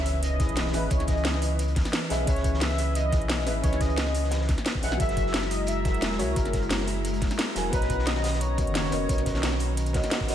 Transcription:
Already playing: C#2 E3 C#4 G#4 B4 C#5 E5, sub drop
0.06 closed hi-hat, open hi-hat
0.22 D#5, closed hi-hat
0.38 C#4 E4 G#4 B4 D#5, kick, snare, closed hi-hat
0.49 B1, closed hi-hat
0.56 snare, closed hi-hat
0.66 snare
0.72 G#1 C#4 G#4 B4 D#5 E5, snare, closed hi-hat, open hi-hat
0.88 C#2 C#4 G#4 B4 C#5 D#5, kick, closed hi-hat
0.93 E4
1.00 snare, closed hi-hat
1.07 D#5, kick, snare, closed hi-hat
1.17 closed hi-hat
1.25 snare, closed hi-hat
1.34 snare
1.42 closed hi-hat, open hi-hat
1.59 closed hi-hat
1.68 closed hi-hat
1.76 kick, snare, closed hi-hat, open hi-hat
1.85 snare, closed hi-hat
1.93 snare, closed hi-hat
2.02 snare
2.09 B1 C#4 G#4 B4 D#5 E5, snare, closed hi-hat, open hi-hat
2.25 C#2 C#4 G#4 B4 C#5, kick, closed hi-hat
2.30 E5
2.36 snare, closed hi-hat
2.44 kick, closed hi-hat
2.54 snare
2.61 E5, snare, closed hi-hat
2.71 snare
2.78 closed hi-hat, open hi-hat
2.95 D#5, closed hi-hat
3.11 C#4 E4 G#4 B4, kick, snare, closed hi-hat
3.21 B1, closed hi-hat
3.29 snare, closed hi-hat
3.38 snare
3.45 G#1 C#4 G#4 B4 D#5 E5, snare, closed hi-hat, open hi-hat
3.61 C#2 C#4 G#4 B4 C#5 D#5, kick, closed hi-hat
3.66 E4
3.73 snare, closed hi-hat
3.81 D#5, kick, snare, closed hi-hat
3.90 closed hi-hat
3.98 snare, closed hi-hat
4.07 snare
4.15 closed hi-hat, open hi-hat
4.24 snare
4.31 snare, closed hi-hat
4.41 snare
4.49 kick, snare, closed hi-hat
4.58 snare, closed hi-hat
4.66 snare, closed hi-hat
4.74 kick, snare
4.81 B1 C#4 G#4 B4 D#5 E5 F#5, snare, closed hi-hat, open hi-hat
4.92 snare
4.97 F#1 F#3 G#3 E4 F#4 G#4 A#4 E5 A#5, kick, closed hi-hat
5.02 E5
5.09 snare, closed hi-hat
5.17 kick, closed hi-hat
5.26 snare
5.34 snare, closed hi-hat
5.42 snare
5.51 D#5, closed hi-hat, open hi-hat
5.67 E5, closed hi-hat
5.84 F#3 F#4 G#4 A#4 E5, kick, snare, closed hi-hat
5.94 E1, closed hi-hat
6.02 snare, closed hi-hat
6.11 snare
6.18 C#2 F#3 F#4 G#4 A#4 C#5 E5, snare, closed hi-hat, open hi-hat
6.34 F#1 F#3 F#4 G#4 A#4, kick, closed hi-hat
6.39 E5
6.45 snare, closed hi-hat
6.53 kick, snare, closed hi-hat
6.62 closed hi-hat
6.70 snare, closed hi-hat
6.80 snare
6.87 closed hi-hat, open hi-hat
7.05 closed hi-hat
7.14 closed hi-hat
7.21 kick, snare, closed hi-hat, open hi-hat
7.31 snare, closed hi-hat
7.38 snare, closed hi-hat
7.47 snare
7.55 E1 F#3 F#4 G#4 A#4 G#5, snare, closed hi-hat, open hi-hat
7.70 B1 D#3 B3 C#4 F#4 B4 C#5 A#5, kick, closed hi-hat
7.75 D#5
7.82 snare, closed hi-hat
7.90 kick, closed hi-hat
7.99 snare
8.07 D#5, snare, closed hi-hat
8.16 snare
8.24 snare, closed hi-hat, open hi-hat
8.33 snare
8.41 C#5, closed hi-hat
8.57 B3 F#4 A#4 C#5 D#5, kick, closed hi-hat
8.67 F#1, closed hi-hat
8.75 snare, closed hi-hat
8.84 snare
8.91 F#1 B3 F#4 A#4 C#5 D#5, snare, closed hi-hat, open hi-hat
9.06 B1 B3 F#4 A#4 C#5, kick, closed hi-hat
9.11 D#5
9.18 snare, closed hi-hat
9.25 kick, snare, closed hi-hat
9.35 snare, closed hi-hat
9.43 snare, closed hi-hat
9.52 snare
9.59 closed hi-hat, open hi-hat
9.77 closed hi-hat
9.86 closed hi-hat
9.93 B3 F#4 A#4 C#5 D#5, kick, snare, closed hi-hat, open hi-hat
10.04 snare, closed hi-hat
10.11 snare, closed hi-hat
10.21 kick, snare
10.27 F#1 B3 F#4 A#4 C#5 D#5, snare, closed hi-hat, open hi-hat

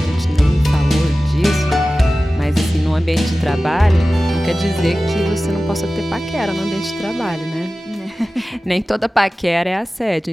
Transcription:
Already playing: E2 E3 B3
0.13 G4
0.38 D2 D3 D4 A4, kick, ride
0.65 D4 B4, ride
0.91 A3, snare, ride
1.44 C3 F#4 D5, snare, ride
1.71 D3 A4 F#5
1.99 E2 G4 E5, kick, ride
2.56 E3, snare, ride
3.17 E3 B3, snare, ride
3.48 G4
3.80 E2
3.85 E3
3.90 G3
3.95 B3
4.00 G4
4.13 A5
4.29 G5
4.45 E5
4.61 D5
4.77 G4 B4
4.85 B4
4.91 A4 E5
5.09 G4
5.26 E4
5.42 D4
5.75 E4

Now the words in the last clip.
gente nem falou disso, mas, assim, no ambiente de trabalho, não quer dizer que você não possa ter paquera no ambiente de trabalho, né? Nem toda paquera é assédio.